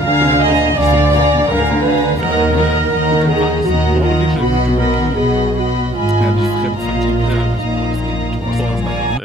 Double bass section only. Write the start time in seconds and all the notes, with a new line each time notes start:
0.03 D2
0.76 D2
1.48 D2
2.19 D#2
2.92 D#2
3.66 D#2
4.40 B1
5.16 B1
5.95 G#1
6.78 A#1
7.60 A#1
8.42 A#1